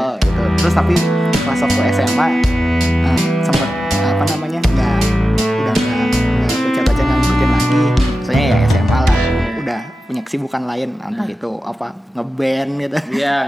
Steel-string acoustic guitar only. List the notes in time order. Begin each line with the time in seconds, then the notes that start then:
0.22 E3
0.59 G3
0.95 B3
1.33 G3
1.70 B3
2.08 E4
2.44 E3
2.81 G3
3.18 B3
3.55 G3
3.91 B3
4.28 E4
4.64 A2
5.02 A3
5.75 A3
6.49 E4
6.87 B2
7.25 F#3
7.61 B3
7.97 F#3
8.34 B3
8.71 D4
9.07 E3 G3 B3 E4